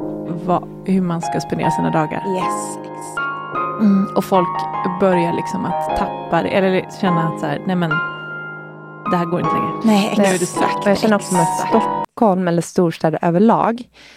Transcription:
0.00 2.37 G#1 soft
0.00 2.37 G#3 soft
0.00 2.38 D#4 soft
0.00 2.38 F4 soft
0.00 2.38 C5 soft
1.23 1.62 F5 medium
1.23 1.64 G#5 medium
1.63 2.39 G5 medium
1.63 2.42 A#5 medium
2.39 3.51 G#1 soft
2.39 3.52 G#3 soft
2.39 3.52 D#4 soft
2.39 3.53 F4 soft
2.39 3.53 C5 soft
2.39 3.15 G#5 medium
2.39 3.18 C6 medium
3.17 3.54 C#6 medium
3.17 3.56 F6 medium
3.52 5.84 G#1 soft
3.52 5.84 G#3 soft
3.52 5.85 C#4 soft
3.52 5.85 F4 soft
3.52 5.86 C5 soft
3.52 4.31 C6 medium
3.52 4.35 D#6 medium
4.34 4.53 A#5 medium
4.34 4.54 C#6 medium
4.55 4.73 G5 medium
4.55 4.74 A#5 medium
4.74 5.10 G#5 medium
4.74 5.12 C6 medium
5.12 5.67 G5 medium
5.12 5.71 A#5 medium
5.70 5.89 D#5 medium
5.70 5.90 G5 medium
5.87 7.03 G#1 soft
5.87 7.03 G#3 soft
5.87 7.03 C#4 soft
5.87 7.04 F4 soft
5.87 7.04 C5 soft
5.87 7.04 F5 medium
5.87 7.06 G#5 medium
7.04 9.39 G#1 soft
7.04 9.40 G#3 soft
7.04 9.40 D#4 soft
7.04 9.41 G4 soft
7.04 9.41 C5 soft
7.04 7.88 G#5 medium
7.04 7.91 C6 medium
7.91 9.03 C6 medium
7.91 9.06 F6 loud
9.06 9.42 C6 medium
9.06 9.45 D#6 medium
9.42 10.52 G#1 soft
9.42 10.54 E3 soft
9.42 10.55 D#4 soft
9.42 10.55 G#4 soft
9.42 10.55 B4 soft
9.42 10.55 G#5 medium
9.42 10.58 C#6 loud
10.54 11.68 G#1 soft
10.54 11.68 E3 soft
10.54 11.69 D4 soft
10.54 11.69 F#4 soft
10.54 11.70 B4 soft
10.54 11.31 G#5 medium
10.54 11.34 B5 medium
11.35 11.71 F#5 medium
11.35 11.73 A#5 medium
11.69 12.05 G#1 medium
11.69 12.05 E3 soft
11.69 12.05 D4 soft
11.69 12.05 F#4 soft
11.69 12.05 B4 soft
11.69 12.05 G#5 medium
11.69 12.05 B5 medium

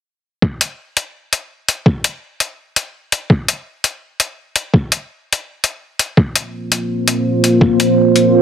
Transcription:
0.42 kick loud
0.61 closed hi-hat medium
0.97 closed hi-hat medium
1.33 closed hi-hat medium
1.68 closed hi-hat medium
1.86 kick loud
2.04 closed hi-hat medium
2.40 closed hi-hat medium
2.76 closed hi-hat medium
3.12 closed hi-hat medium
3.30 kick loud
3.48 closed hi-hat medium
3.84 closed hi-hat medium
4.20 closed hi-hat medium
4.56 closed hi-hat medium
4.74 kick loud
4.92 closed hi-hat medium
5.33 closed hi-hat medium
5.64 closed hi-hat medium
5.99 closed hi-hat medium
6.17 8.42 A#3 medium
6.17 8.42 F4 medium
6.17 8.42 C5 medium
6.17 kick loud
6.36 closed hi-hat medium
6.72 closed hi-hat medium
7.08 closed hi-hat medium
7.44 closed hi-hat medium
7.61 kick loud
7.80 closed hi-hat medium
8.16 closed hi-hat medium

